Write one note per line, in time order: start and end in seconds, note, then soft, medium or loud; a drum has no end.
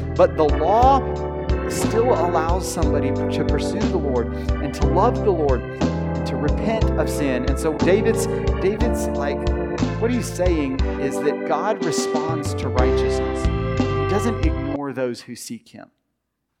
0.00 0.79 E1 medium
0.00 0.79 C#3 medium
0.00 0.85 C#3 soft
0.00 0.78 A3 soft
0.00 0.78 C#4 soft
0.00 0.79 E4 medium
0.00 0.79 E4 soft
0.00 0.51 G4 medium
0.00 0.80 C#5 medium
0.16 closed hi-hat soft
0.49 1.45 F#4 medium
0.49 1.45 A4 medium
0.49 1.52 D5 medium
0.49 kick medium
0.49 closed hi-hat soft
0.79 1.79 D2 medium
0.79 1.78 D3 soft
0.79 2.49 E3 soft
0.79 2.50 F#3 soft
0.79 2.77 A3 soft
0.79 2.78 D4 soft
0.79 2.78 F#4 soft
0.79 kick medium
0.79 closed hi-hat medium
0.84 2.50 C4 soft
0.84 2.80 C5 medium
1.16 closed hi-hat soft
1.50 2.45 F#4 medium
1.50 2.46 A4 medium
1.50 2.52 C5 loud
1.50 kick medium
1.50 closed hi-hat soft
1.82 2.79 A1 medium
1.82 snare medium
1.82 clap medium
1.82 closed hi-hat medium
2.16 closed hi-hat soft
2.49 2.80 E3 soft
2.49 2.80 F#3 soft
2.49 2.80 C4 medium
2.49 2.84 B4 medium
2.49 kick medium
2.49 closed hi-hat soft
2.80 3.78 G1 medium
2.80 3.78 G2 soft
2.80 3.78 D3 soft
2.80 4.77 G3 soft
2.80 3.78 G3 soft
2.80 4.78 B3 soft
2.80 3.78 B3 soft
2.80 3.79 D4 medium
2.80 4.79 D4 soft
2.80 3.85 A4 medium
2.80 kick medium
2.80 closed hi-hat medium
2.86 4.80 B4 medium
3.16 closed hi-hat soft
3.49 kick medium
3.49 closed hi-hat soft
3.81 4.78 D2 medium
3.81 4.12 D3 soft
3.81 4.12 G3 soft
3.81 4.78 B3 soft
3.81 4.79 D4 medium
3.81 4.45 G4 medium
3.81 snare loud
3.81 clap medium
3.81 closed hi-hat medium
4.15 closed hi-hat soft
4.48 5.45 G4 medium
4.48 5.45 D5 medium
4.48 kick medium
4.48 closed hi-hat soft
4.81 5.78 C2 medium
4.81 5.78 C3 soft
4.81 5.26 E3 soft
4.81 5.81 G3 medium
4.81 5.26 G3 soft
4.81 5.82 C4 soft
4.81 5.27 C4 soft
4.81 5.80 E4 soft
4.81 4.89 B4 soft
4.81 kick medium
4.81 closed hi-hat medium
4.90 5.82 C5 medium
5.16 closed hi-hat soft
5.48 6.44 G4 medium
5.48 6.51 C5 medium
5.48 kick medium
5.48 closed hi-hat soft
5.80 6.77 E2 medium
5.80 6.77 D3 soft
5.80 6.77 E3 medium
5.80 6.81 G#3 medium
5.80 6.78 G#3 soft
5.80 6.78 C4 soft
5.80 6.81 D4 soft
5.80 6.81 E4 medium
5.80 6.81 C5 medium
5.80 snare medium
5.80 clap medium
5.80 closed hi-hat medium
6.15 closed hi-hat soft
6.48 6.83 B4 medium
6.48 kick medium
6.48 closed hi-hat soft
6.80 7.77 C2 medium
6.80 7.77 C3 soft
6.80 7.77 E3 soft
6.80 7.78 A3 medium
6.80 7.77 A3 soft
6.80 7.81 C4 soft
6.80 7.77 C4 soft
6.80 7.77 E4 medium
6.80 7.81 E4 soft
6.80 7.77 A4 medium
6.80 7.82 C5 medium
6.80 kick medium
6.80 closed hi-hat medium
7.14 closed hi-hat soft
7.48 kick medium
7.48 closed hi-hat soft
7.79 8.77 A1 medium
7.79 8.76 A2 medium
7.79 8.77 C#3 soft
7.79 8.76 G3 soft
7.79 8.77 A3 medium
7.79 8.80 C#4 medium
7.79 8.81 G4 medium
7.79 8.50 G4 medium
7.79 7.88 A4 soft
7.79 8.77 A#4 soft
7.79 8.77 C#5 medium
7.79 snare medium
7.79 clap medium
7.79 closed hi-hat medium
7.89 8.84 A#4 medium
8.14 closed hi-hat soft
8.47 8.64 D5 medium
8.47 kick medium
8.47 closed hi-hat soft
8.78 9.76 D2 medium
8.78 9.77 D3 medium
8.78 9.76 F3 soft
8.78 10.74 A3 medium
8.78 9.76 A3 soft
8.78 10.76 D4 soft
8.78 9.77 D4 soft
8.78 9.77 F4 soft
8.78 10.76 F4 soft
8.78 9.83 B4 medium
8.78 kick medium
8.78 closed hi-hat medium
8.84 10.77 D5 medium
9.15 closed hi-hat soft
9.47 kick medium
9.47 closed hi-hat soft
9.79 10.75 A1 medium
9.79 10.75 F4 medium
9.79 10.76 A4 medium
9.79 10.83 C5 medium
9.79 snare loud
9.79 clap medium
9.79 closed hi-hat medium
10.13 closed hi-hat soft
10.46 kick medium
10.46 closed hi-hat soft
10.79 11.74 G3 soft
10.79 11.75 B3 soft
10.79 11.75 D4 soft
10.79 12.41 G4 soft
10.79 12.41 B4 medium
10.79 kick medium
10.79 crash medium
11.80 12.75 B3 medium
11.80 12.74 D4 medium
11.80 12.42 G4 medium
11.80 snare medium
11.98 snare medium
12.14 snare medium
12.29 mid tom medium
12.45 12.79 A4 medium
12.45 floor tom medium
12.62 floor tom medium
12.76 13.40 C2 medium
12.76 13.74 C3 medium
12.76 14.72 C4 medium
12.76 14.73 E4 medium
12.76 14.74 G4 medium
12.76 14.74 C5 medium
12.76 14.76 E5 medium
12.76 14.74 C6 medium
12.76 kick loud
12.76 crash medium
12.80 13.75 C4 medium
12.80 13.75 E4 medium
12.80 13.45 G4 loud
12.80 14.75 G4 medium
13.12 ride soft
13.45 13.75 A1 medium
13.45 13.77 G4 medium
13.45 kick medium
13.45 ride soft
13.76 14.72 G1 medium
13.76 14.73 C4 medium
13.76 14.41 G4 loud
13.76 ride medium
13.80 14.44 E4 medium
13.80 snare loud
14.11 ride soft
14.43 14.76 E4 medium
14.43 kick medium
14.43 ride soft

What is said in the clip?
But the law still allows somebody to pursue the Lord and to love the Lord and to repent of sin. And so David's, David's like, what he's saying is that God responds to righteousness and he doesn't ignore those who seek him.